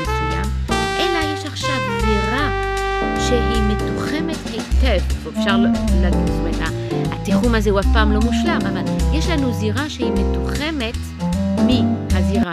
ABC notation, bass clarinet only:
X:1
M:4/4
L:1/8
Q:"Swing" 1/4=154
K:Cmix
V:1 name="Bass clarinet" clef=bass
z8 | z8 | z8 | z3 A, B, A, G, F, |
E, G,, B,, D, E, G, z2 | (3C D C B, A, G, F, E, E,- | E,2 z6 | z F, G, A, B, D, G, B, |]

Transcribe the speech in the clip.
מסוים, אלא יש עכשיו זירה שהיא מתוחמת היטב, אפשר להגיד, זאת אומרת, התיחום הזה הוא אף פעם לא מושלם, אבל יש לנו זירה שהיא מתוחמת מהזירה